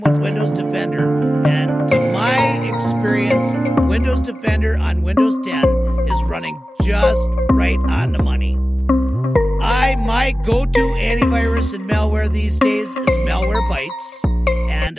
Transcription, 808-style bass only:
X:1
M:4/4
L:1/16
Q:1/4=129
K:Cmix
V:1 name="808-style bass" clef=bass
z16 | z16 | D,,4 z2 D,,6 z4 | B,,,6 z4 B,,,6 |
C,,4 C, C,, C,,8 C,2 | G,,,8- G,,,2 F,,,6 | D,,4 z2 D,,6 z4 | B,,,6 z4 B,,,6 |]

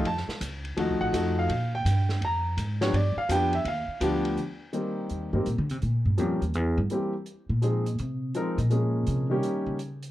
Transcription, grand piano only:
X:1
M:4/4
L:1/8
Q:"Swing" 1/4=166
K:Cm
V:1 name="Grand piano"
=a2 z3 _g2 f- | f g3 b2 z _d | d f g =e f3 z | z8 |
z8 | z8 | z8 |]
V:2 name="Grand piano"
z4 [F,=A,E_G]2 [F,A,EG]2 | z6 z [F,=B,DG] | z2 [F,=B,DG] z3 [F,B,DG]2 | z2 [E,G,B,CG]3 [E,G,B,CG] z2 |
z2 [F,G,B,_DG] z3 [=E,G,B,CG] z | z2 [F,A,CEA] z3 [F,A,CEB] z | [F,A,B,_DA]3 [E,G,B,DG]3 z2 |]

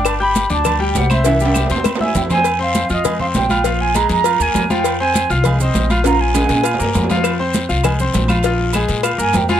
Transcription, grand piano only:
X:1
M:4/4
L:1/8
Q:1/4=200
K:Fm
V:1 name="Grand piano"
[=D=d=d'] [Ggg']2 [Ddd']2 [G,Gg]2 [Ccc'] | [=E,=E=e] [G,Gg]2 [Ccc']2 [Ee=e']2 [Ccc'] | z [Ccc']2 [Fff'] [A,Aa] [Ccc']2 [Fff'] | [F,Ff]2 [A,Aa]2 [Fff'] [B,Bb]2 [F,Ff]- |
[F,Ff] [Ccc']2 [Fff'] [A,Aa] [Ccc']2 [Fff'] | [F,Ff]2 [A,Aa]2 [Fff'] [B,Bb]2 [F,Ff]- | [F,Ff] [Ccc']2 [Fff'] [A,Aa] [Ccc']2 [Fff'] | [F,Ff]2 [A,Aa]2 [Fff'] [B,Bb]2 [F,Ff] |]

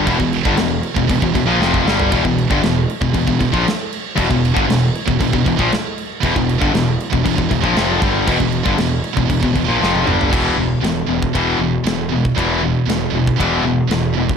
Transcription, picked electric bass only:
X:1
M:4/4
L:1/16
Q:1/4=117
K:Clyd
V:1 name="Picked electric bass" clef=bass
E,,, E,,,2 G,,, E,,,2 z E,,, E,,, E,,, E,,, ^A,,, =F,,,2 G,,,2 | E,,, E,,,2 G,,, E,,,2 z E,,, E,,, E,,, E,,, ^A,,, z4 | E,,, E,,,2 G,,, E,,,2 z E,,, E,,, E,,, E,,, ^A,,, z4 | E,,, E,,,2 G,,, E,,,2 z E,,, E,,, E,,, E,,, ^A,,, =F,,,2 G,,,2 |
E,,, E,,,2 G,,, E,,,2 z E,,, E,,, E,,, E,,, ^A,,, =F,,,2 G,,,2 | E,,,2 E,,,2 E,,,2 E,,,2 E,,,2 E,,,2 E,,,4 | E,,,4 E,,,2 E,,,2 E,,,2 E,,,2 E,,,4 |]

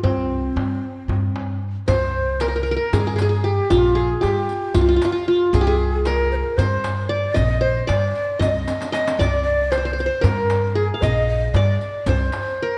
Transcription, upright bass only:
X:1
M:7/8
L:1/8
Q:1/4=115
K:none
V:1 name="Upright bass" clef=bass
C,,2 G,, z G,,3 | C,,4 G,,3 | _B,,,2 G,, z C,, z2 | C,,4 G,,3 |
_B,,,2 G,, z C,, z2 | C,,4 G,,3 | _B,,,2 G,, z C,, z2 |]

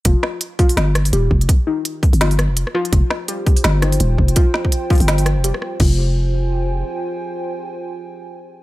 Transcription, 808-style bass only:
X:1
M:4/4
L:1/16
Q:"Swing 16ths" 1/4=167
K:Fm
V:1 name="808-style bass" clef=bass
F,,, z6 z G,,,4 E,,,2 F,,,2 | z6 z G,,,4 F,,,2 z3 | F,,, z6 z G,,,4 E,,,2 F,,,2 | z6 z G,,,4 F,,,2 z3 |
F,,,12 z4 | z16 |]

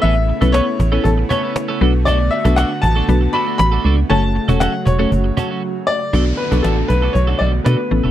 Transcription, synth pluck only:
X:1
M:4/4
L:1/16
Q:1/4=118
K:Bm
V:1 name="Synth pluck"
[B,CEAB]2 z [B,CEAB]3 z [B,CEAc]6- [B,CEAc] [B,DFAB]2- | [B,DFAB]2 z [B,DFAB]4 z [B,DFAB]6- [B,DFAB] z | [A,CFAc]2 z [A,CFAc]3 z [A,CFAc]6- [A,CFAc] z2 | [B,DFA]2 z [B,DFA]6- [B,DFA] z2 [B,DFA]2 [B,CEA]2 |]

